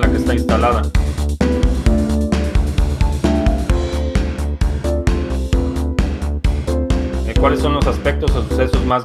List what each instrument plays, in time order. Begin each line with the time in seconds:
0.03 analog synth bass D2, synth keys B3 C4 E4 G4 B4, kick, closed hi-hat
0.15 closed hi-hat
0.26 analog synth bass D2, closed hi-hat
0.38 closed hi-hat
0.49 analog synth bass D2, snare
0.61 closed hi-hat
0.72 analog synth bass D2, closed hi-hat
0.83 closed hi-hat
0.95 analog synth bass D2, kick, closed hi-hat
1.06 closed hi-hat
1.18 analog synth bass D2, closed hi-hat
1.29 closed hi-hat
1.41 analog synth bass D2, synth keys B3 C4 E4 G4 B4, snare
1.52 closed hi-hat
1.63 analog synth bass C2, kick, open hi-hat
1.75 closed hi-hat
1.86 analog synth bass D2, synth keys A3 D4 F4 A4 D5, kick, closed hi-hat
1.98 closed hi-hat
2.09 analog synth bass D2, closed hi-hat
2.21 closed hi-hat
2.32 analog synth bass D2, snare
2.44 closed hi-hat
2.55 analog synth bass D2, kick, closed hi-hat
2.67 closed hi-hat
2.78 analog synth bass D2, kick, closed hi-hat
2.90 closed hi-hat
3.01 analog synth bass D2, synth keys A5, kick, closed hi-hat
3.12 closed hi-hat
3.24 analog synth bass D2, synth keys A3 D4 F4 A4 E5 G5, snare
3.35 closed hi-hat
3.46 analog synth bass C2, synth keys F5, kick, closed hi-hat
3.58 closed hi-hat
3.70 analog synth bass D2, synth keys C4 F4 A4 C5, kick, crash
3.93 analog synth bass D2, closed hi-hat
4.15 analog synth bass D2, kick, snare, closed hi-hat
4.38 analog synth bass D2, closed hi-hat
4.61 analog synth bass D2, kick, closed hi-hat
4.84 analog synth bass D2, synth keys C4 F4 A4 D5, closed hi-hat
5.07 analog synth bass D2, synth keys C4 F4 A4 C5, kick, snare, closed hi-hat
5.30 analog synth bass C2, open hi-hat
5.53 analog synth bass D2, synth keys C4 F4 A4 B4, kick, closed hi-hat
5.76 analog synth bass D2, closed hi-hat
5.99 analog synth bass D2, kick, snare, closed hi-hat
6.22 analog synth bass D2, closed hi-hat
6.44 analog synth bass D2, kick, closed hi-hat
6.67 analog synth bass D2, synth keys C4 F4 A4 C5, closed hi-hat
6.90 analog synth bass D2, synth keys C4 F4 A4 C5 F5, kick, snare, closed hi-hat
7.13 analog synth bass C2, open hi-hat
7.36 analog synth bass D2, synth keys C4 E4 G4 B4, kick, closed hi-hat
7.59 analog synth bass D2, closed hi-hat
7.82 analog synth bass D2, kick, snare, closed hi-hat
8.05 analog synth bass D2, closed hi-hat
8.28 analog synth bass D2, kick, closed hi-hat
8.50 analog synth bass D2, synth keys C4 E4 G4 B4, closed hi-hat
8.73 analog synth bass D2, synth keys C4 E4 G4 B4, kick, snare, closed hi-hat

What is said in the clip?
la que está instalada. Eh, ¿Cuáles son los aspectos o sucesos más